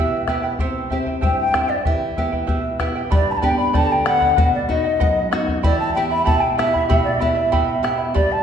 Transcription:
Already playing: nylon-string guitar B2 B3 E4 G4, charango E4 G4 B4 E5 G5, quena E5
0.28 nylon-string guitar B3 E4 G4, charango E4 B4 E5 G5, bombo rim, bombo low
0.43 charango E4 B4 G5
0.59 nylon-string guitar C3, charango E4 G4 C5 E5 G5, bombo low
0.90 nylon-string guitar C4 E4 G4, charango E4 C5 E5 G5, bombo low
1.06 charango E4 C5 G5, bombo low
1.21 nylon-string guitar G2, charango E4 G4 C5 E5 G5, quena G5, bombo low
1.40 quena G5
1.53 nylon-string guitar C4 E4 G4, charango E4 C5 E5 G5, bombo rim, bombo low
1.69 charango E4 C5 G5, quena D5
1.85 nylon-string guitar E3, charango E4 G4 B4 E5 G5, quena E5, bombo low
2.16 nylon-string guitar B3 E4 G4, charango E4 B4 E5 G5, bombo low
2.32 charango E4 B4 G5, bombo low
2.47 nylon-string guitar B2, charango E4 G4 B4 E5 G5, bombo low
2.79 nylon-string guitar B3 E4 G4, charango E4 B4 E5 G5, bombo rim, bombo low
2.95 charango E4 B4 G5
3.10 nylon-string guitar G2, charango G4 B4 D5 G5 B5, quena D5, bombo low
3.30 quena A5 B5
3.36 quena A5
3.42 nylon-string guitar B3 D4 G4, charango B4 D5 G5 B5, quena G5, bombo low
3.58 charango B4 D5 B5, quena B5
3.73 nylon-string guitar D3, charango G4 B4 D5 G5 B5, quena A5, bombo low
3.92 quena G5
4.05 nylon-string guitar B3 D4 G4, charango B4 D5 G5 B5, quena F#5, bombo rim
4.21 charango B4 D5 B5, bombo low
4.36 nylon-string guitar B2, charango B4 D#5 F#5, bombo low
4.54 quena D5
4.68 nylon-string guitar B3 D#4 F#4, charango B4 D#5 F#5, quena D#5, bombo low
4.84 charango D#5 F#5
5.00 nylon-string guitar F#2, charango B4 D#5 F#5, bombo low
5.31 nylon-string guitar B3 D#4 F#4, charango B4 D#5 F#5, bombo rim
5.48 charango D#5 F#5, bombo low
5.63 nylon-string guitar E3, charango E4 G4 E5 G5 B5, quena D5, bombo low
5.79 quena A5
5.93 nylon-string guitar B3 E4 G4, charango E4 E5 G5 B5, quena G5
6.09 charango E4 E5 B5, quena B5
6.24 nylon-string guitar B2, charango E4 G4 E5 G5 B5, quena A5, bombo low
6.40 quena G5
6.57 nylon-string guitar B3 E4 G4, charango E4 E5 G5 B5, quena E5, bombo rim
6.74 charango E4 E5 B5, bombo low
6.89 nylon-string guitar B2, charango E4 G4 E5 G5 B5, bombo low
7.04 quena D5
7.19 nylon-string guitar B3 E4 G4, charango E4 E5 G5 B5, quena E5, bombo low
7.35 charango E4 E5 B5
7.52 nylon-string guitar B2, charango E4 G4 E5 G5 B5, bombo low
7.83 nylon-string guitar B3 E4 G4, charango E4 E5 G5 B5, bombo rim
7.98 charango E4 E5 B5
8.14 nylon-string guitar G2, charango G4 B4 D5 G5 B5, quena D5, bombo low
8.32 quena A5

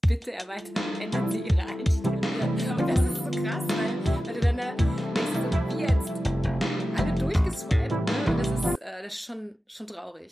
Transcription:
0.02 ambient pad G3 E4 F4 A4, kick, closed hi-hat
0.22 closed hi-hat
0.40 closed hi-hat
0.59 closed hi-hat
0.76 snare, closed hi-hat
0.95 closed hi-hat
1.12 synth keys C3 F3 G3 A3 E4, closed hi-hat
1.31 closed hi-hat
1.50 ambient pad C4, kick, closed hi-hat
1.68 closed hi-hat
1.86 kick, closed hi-hat
2.04 synth keys C3 E3 G3 A3 E4, closed hi-hat
2.23 snare, closed hi-hat
2.41 synth keys C3 E3 G3 A3 E4, closed hi-hat
2.60 closed hi-hat
2.77 synth keys D3 F3 G3 B3 F4, closed hi-hat
2.96 ambient pad G3 D4 F4 B4, kick, closed hi-hat
3.15 closed hi-hat
3.33 closed hi-hat
3.52 closed hi-hat
3.69 snare, closed hi-hat
3.88 closed hi-hat
4.05 synth keys C3 E3 G3 A3 E4, ambient pad C4 E4 A4, kick, closed hi-hat
4.25 closed hi-hat
4.42 kick, closed hi-hat
4.62 closed hi-hat
4.78 synth keys C3 E3 G3 A3 E4, kick, closed hi-hat
4.98 snare, closed hi-hat
5.16 snare, closed hi-hat
5.34 synth keys C3 E3 G3 A3 E4, closed hi-hat
5.50 synth keys C3 F3 G3 A3 E4, kick, closed hi-hat
5.70 closed hi-hat
5.88 ambient pad F3 A3 G4, kick, closed hi-hat
6.07 closed hi-hat
6.25 slap bass F1, closed hi-hat
6.44 slap bass F1, closed hi-hat
6.61 snare, closed hi-hat
6.80 closed hi-hat
6.97 slap bass F1, synth keys C3 F3 G3 A3 E4, closed hi-hat
7.17 closed hi-hat
7.34 slap bass A1, ambient pad E3 C4, kick, closed hi-hat
7.53 closed hi-hat
7.71 slap bass A2, kick, closed hi-hat
7.90 synth keys C3 E3 G3 A3 E4, closed hi-hat
8.07 snare, closed hi-hat
8.26 slap bass A1, synth keys C3 E3 G3 A3 E4, closed hi-hat
8.44 closed hi-hat
8.62 synth keys D3 F3 G3 B3 F4, closed hi-hat

